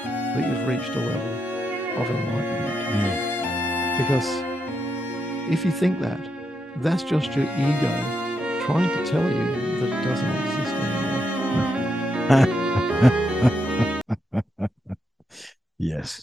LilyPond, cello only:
\new Staff \with { instrumentName = "Cello" } { \time 6/8 \key bes \minor \tempo 4. = 52 des'4. ges'4. | f'4. f'4. | des'2~ des'16 r8. | bes4. bes8. aes8. |
g4. g4. | f4. ges8. aes8. | }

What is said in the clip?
that you've reached a level of enlightenment, Mm. because if you think that, that's just your ego trying to tell you that it doesn't exist anymore. yes.